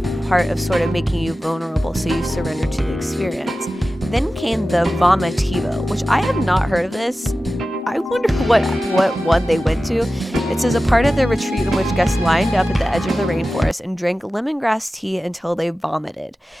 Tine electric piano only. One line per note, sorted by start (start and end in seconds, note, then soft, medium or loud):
0.02 0.96 A#3 medium
0.02 0.96 C4 medium
0.02 0.97 D#4 medium
0.02 0.97 G4 medium
1.76 2.08 D#5 medium
1.94 2.10 G3 soft
1.94 2.09 D#4 medium
2.11 2.29 A#3 soft
2.11 2.28 G4 medium
2.11 2.28 G5 medium
2.29 2.44 C4 medium
2.29 2.44 G#4 medium
2.29 2.76 A#5 medium
2.45 2.63 D4 medium
2.45 2.62 A#4 medium
2.63 2.96 D#4 soft
2.63 2.96 C5 medium
2.77 3.71 A#3 medium
2.77 3.71 C4 medium
2.77 3.72 F4 medium
2.77 3.72 G4 medium
4.17 4.34 D#4 soft
4.17 4.34 C5 medium
4.36 4.51 G4 medium
4.36 4.51 D#5 medium
4.51 4.69 F4 medium
4.51 4.68 D5 medium
4.69 5.02 D#4 soft
4.69 5.02 C5 medium
4.84 5.41 A#3 medium
4.84 5.41 C#4 medium
4.84 5.42 F4 medium
4.84 5.42 G4 medium
5.52 6.46 A#3 medium
5.52 6.47 C4 medium
5.52 6.47 D#4 medium
5.52 6.48 G4 medium
7.24 7.94 A#3 medium
7.24 7.32 B3 medium
7.24 7.95 D#4 medium
7.24 7.95 G4 medium
7.32 7.98 C4 medium
7.61 7.82 D#5 medium
7.83 8.05 G5 medium
8.05 8.27 C6 medium
8.28 9.21 A#3 medium
8.28 9.22 C4 medium
8.28 9.22 F4 medium
8.28 9.23 G4 medium
10.32 10.80 A#3 medium
10.32 10.81 C#4 medium
10.32 10.82 F4 medium
10.32 10.82 G4 medium
11.03 11.96 A#3 medium
11.03 11.96 C4 medium
11.03 11.97 D#4 medium
11.03 11.97 G#4 loud
13.08 13.55 A#3 medium
13.08 13.56 C4 medium
13.08 13.56 D#4 medium
13.08 13.57 G4 medium